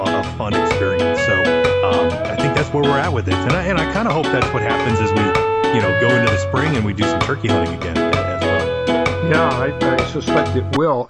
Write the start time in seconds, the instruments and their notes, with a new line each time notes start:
Already playing: fingered electric bass G#1
0.06 clean electric guitar B3 E4 G#4, closed hi-hat
0.23 fingered electric bass E1, closed hi-hat
0.52 clean electric guitar B3 E4 G#4, alto saxophone A4, closed hi-hat
0.71 fingered electric bass F#1, alto saxophone B4, kick, cross-stick, closed hi-hat
0.99 clean electric guitar B3 E4 G#4, closed hi-hat
1.17 fingered electric bass E1, alto saxophone C#5, closed hi-hat
1.45 clean electric guitar B3 E4 G#4, alto saxophone B4, closed hi-hat
1.64 fingered electric bass F#1, kick, cross-stick, closed hi-hat
1.91 clean electric guitar B3 E4 G#4, closed hi-hat
2.10 fingered electric bass E1, alto saxophone E4, closed hi-hat
2.25 cross-stick
2.38 clean electric guitar B3 E4 G#4, closed hi-hat
2.57 fingered electric bass E1, kick, cross-stick, closed hi-hat
2.84 clean electric guitar B3 E4 G#4, open hi-hat
3.03 fingered electric bass F#1, closed hi-hat
3.31 clean electric guitar C#4 F#4 A4, closed hi-hat
3.49 fingered electric bass C#2, kick, cross-stick, closed hi-hat
3.77 clean electric guitar C#4 F#4 A4, closed hi-hat
3.95 fingered electric bass B1, closed hi-hat
4.10 cross-stick
4.24 clean electric guitar C#4 F#4 A4, alto saxophone F#4, closed hi-hat
4.42 fingered electric bass E1, alto saxophone G#4, kick, cross-stick, closed hi-hat
4.70 clean electric guitar C#4 F#4 A4, open hi-hat
4.80 cross-stick
4.88 fingered electric bass F#1, alto saxophone A4, closed hi-hat
5.16 clean electric guitar C#4 F#4 A4, alto saxophone A4, closed hi-hat
5.35 fingered electric bass G#1, kick, cross-stick, closed hi-hat
5.64 clean electric guitar C#4 F#4 A4, closed hi-hat
5.80 fingered electric bass A1, alto saxophone C#5, closed hi-hat
6.09 clean electric guitar C#4 F#4 A4, closed hi-hat
6.27 fingered electric bass F#1, kick, cross-stick, closed hi-hat
6.56 clean electric guitar C#4 F#4 A4, open hi-hat
6.66 cross-stick
6.74 fingered electric bass E1, closed hi-hat
7.01 clean electric guitar B3 E4 G#4, upright piano B3 E4 G#4, closed hi-hat
7.21 fingered electric bass G#1, upright piano E4 G#4, kick, cross-stick, closed hi-hat
7.49 upright piano B3 E4 G#4, clean electric guitar B3 E4 G#4, closed hi-hat
7.66 fingered electric bass E1, closed hi-hat
7.82 cross-stick
7.95 upright piano B3 E4 G#4, clean electric guitar B3 E4 G#4, closed hi-hat
8.13 fingered electric bass F#1, upright piano E4 G#4, alto saxophone E5, kick, cross-stick, closed hi-hat
8.41 upright piano B3 E4 G#4, clean electric guitar B3 E4 G#4, alto saxophone C#5, closed hi-hat
8.59 fingered electric bass E1, alto saxophone B4, closed hi-hat
8.86 upright piano B3 E4 G#4, clean electric guitar B3 E4 G#4, closed hi-hat
8.94 alto saxophone B4
9.06 fingered electric bass F#1, upright piano E4 G#4, kick, cross-stick, closed hi-hat
9.34 upright piano B3 E4 G#4, clean electric guitar B3 E4 G#4, closed hi-hat
9.51 fingered electric bass E1, closed hi-hat
9.80 upright piano B3 E4 G#4, clean electric guitar B3 E4 G#4, closed hi-hat
9.99 fingered electric bass E1, kick, cross-stick, closed hi-hat
10.27 upright piano B3 E4 G#4, clean electric guitar B3 E4 G#4, closed hi-hat
10.37 cross-stick
10.44 fingered electric bass F#1, closed hi-hat
10.73 upright piano C#4 F#4, clean electric guitar C#4, closed hi-hat